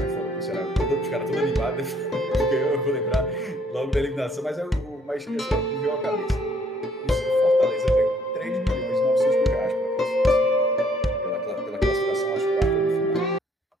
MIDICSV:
0, 0, Header, 1, 3, 480
1, 0, Start_track
1, 0, Key_signature, -1, "minor"
1, 0, Tempo, 790514
1, 1428, Time_signature, 4, 2, 24, 8
1, 8129, End_track
2, 0, Start_track
2, 0, Title_t, "Steel-string acoustic guitar"
2, 0, Program_c, 0, 25
2, 0, Note_on_c, 0, 50, 65
2, 0, Note_on_c, 0, 53, 55
2, 0, Note_on_c, 0, 60, 52
2, 0, Note_on_c, 0, 65, 78
2, 0, Note_on_c, 0, 67, 89
2, 311, Note_off_c, 0, 67, 0
2, 325, Note_on_c, 0, 67, 80
2, 434, Note_off_c, 0, 50, 0
2, 470, Note_on_c, 0, 50, 72
2, 473, Note_off_c, 0, 67, 0
2, 485, Note_on_c, 0, 69, 96
2, 793, Note_off_c, 0, 65, 0
2, 798, Note_off_c, 0, 69, 0
2, 806, Note_on_c, 0, 69, 99
2, 918, Note_off_c, 0, 50, 0
2, 954, Note_on_c, 0, 50, 72
2, 1279, Note_off_c, 0, 69, 0
2, 1289, Note_on_c, 0, 72, 90
2, 1400, Note_off_c, 0, 50, 0
2, 1402, Note_off_c, 0, 72, 0
2, 1404, Note_on_c, 0, 68, 68
2, 1413, Note_off_c, 0, 60, 0
2, 1430, Note_off_c, 0, 68, 0
2, 1435, Note_on_c, 0, 50, 79
2, 1456, Note_on_c, 0, 69, 85
2, 1881, Note_off_c, 0, 50, 0
2, 1917, Note_on_c, 0, 50, 66
2, 2362, Note_off_c, 0, 50, 0
2, 2397, Note_on_c, 0, 50, 67
2, 2843, Note_off_c, 0, 50, 0
2, 2874, Note_on_c, 0, 50, 71
2, 3198, Note_on_c, 0, 58, 43
2, 3272, Note_off_c, 0, 58, 0
2, 3272, Note_on_c, 0, 60, 35
2, 3321, Note_off_c, 0, 50, 0
2, 3340, Note_off_c, 0, 69, 0
2, 3347, Note_on_c, 0, 69, 85
2, 3350, Note_off_c, 0, 60, 0
2, 3354, Note_off_c, 0, 53, 0
2, 3356, Note_on_c, 0, 45, 76
2, 3665, Note_off_c, 0, 69, 0
2, 3667, Note_on_c, 0, 67, 78
2, 3802, Note_off_c, 0, 45, 0
2, 3833, Note_on_c, 0, 45, 69
2, 4145, Note_off_c, 0, 67, 0
2, 4148, Note_on_c, 0, 69, 89
2, 4281, Note_off_c, 0, 45, 0
2, 4303, Note_on_c, 0, 45, 67
2, 4304, Note_off_c, 0, 69, 0
2, 4306, Note_on_c, 0, 72, 105
2, 4624, Note_off_c, 0, 72, 0
2, 4632, Note_on_c, 0, 72, 98
2, 4755, Note_off_c, 0, 45, 0
2, 4789, Note_off_c, 0, 72, 0
2, 4791, Note_on_c, 0, 45, 74
2, 5115, Note_on_c, 0, 58, 44
2, 5239, Note_off_c, 0, 45, 0
2, 5275, Note_on_c, 0, 43, 79
2, 5279, Note_on_c, 0, 72, 86
2, 5584, Note_off_c, 0, 72, 0
2, 5586, Note_on_c, 0, 70, 82
2, 5721, Note_off_c, 0, 43, 0
2, 5756, Note_on_c, 0, 43, 68
2, 6063, Note_off_c, 0, 70, 0
2, 6066, Note_on_c, 0, 72, 96
2, 6200, Note_off_c, 0, 43, 0
2, 6224, Note_off_c, 0, 72, 0
2, 6224, Note_on_c, 0, 43, 71
2, 6236, Note_on_c, 0, 74, 113
2, 6540, Note_off_c, 0, 74, 0
2, 6547, Note_on_c, 0, 74, 88
2, 6673, Note_off_c, 0, 43, 0
2, 6700, Note_on_c, 0, 43, 75
2, 7026, Note_off_c, 0, 58, 0
2, 7028, Note_on_c, 0, 62, 47
2, 7150, Note_off_c, 0, 43, 0
2, 7165, Note_off_c, 0, 62, 0
2, 7172, Note_off_c, 0, 74, 0
2, 7175, Note_on_c, 0, 67, 95
2, 7178, Note_on_c, 0, 50, 80
2, 7505, Note_on_c, 0, 65, 88
2, 7628, Note_off_c, 0, 50, 0
2, 7659, Note_on_c, 0, 52, 65
2, 7980, Note_on_c, 0, 53, 67
2, 7981, Note_off_c, 0, 67, 0
2, 7984, Note_off_c, 0, 52, 0
2, 7988, Note_on_c, 0, 67, 96
2, 8129, Note_off_c, 0, 53, 0
2, 8129, Note_off_c, 0, 65, 0
2, 8129, Note_off_c, 0, 67, 0
2, 8129, End_track
3, 0, Start_track
3, 0, Title_t, "Drums"
3, 463, Note_on_c, 9, 36, 68
3, 524, Note_off_c, 9, 36, 0
3, 945, Note_on_c, 9, 36, 63
3, 1006, Note_off_c, 9, 36, 0
3, 1425, Note_on_c, 9, 36, 59
3, 1486, Note_off_c, 9, 36, 0
3, 1906, Note_on_c, 9, 36, 67
3, 1967, Note_off_c, 9, 36, 0
3, 2387, Note_on_c, 9, 36, 63
3, 2448, Note_off_c, 9, 36, 0
3, 2867, Note_on_c, 9, 36, 66
3, 2928, Note_off_c, 9, 36, 0
3, 3346, Note_on_c, 9, 36, 60
3, 3407, Note_off_c, 9, 36, 0
3, 3825, Note_on_c, 9, 36, 71
3, 3885, Note_off_c, 9, 36, 0
3, 4304, Note_on_c, 9, 36, 67
3, 4365, Note_off_c, 9, 36, 0
3, 4784, Note_on_c, 9, 36, 65
3, 4845, Note_off_c, 9, 36, 0
3, 5263, Note_on_c, 9, 36, 66
3, 5324, Note_off_c, 9, 36, 0
3, 5744, Note_on_c, 9, 36, 68
3, 5805, Note_off_c, 9, 36, 0
3, 6224, Note_on_c, 9, 36, 68
3, 6284, Note_off_c, 9, 36, 0
3, 6703, Note_on_c, 9, 36, 62
3, 6764, Note_off_c, 9, 36, 0
3, 7180, Note_on_c, 9, 36, 65
3, 7241, Note_off_c, 9, 36, 0
3, 7661, Note_on_c, 9, 36, 68
3, 7722, Note_off_c, 9, 36, 0
3, 8129, End_track
0, 0, End_of_file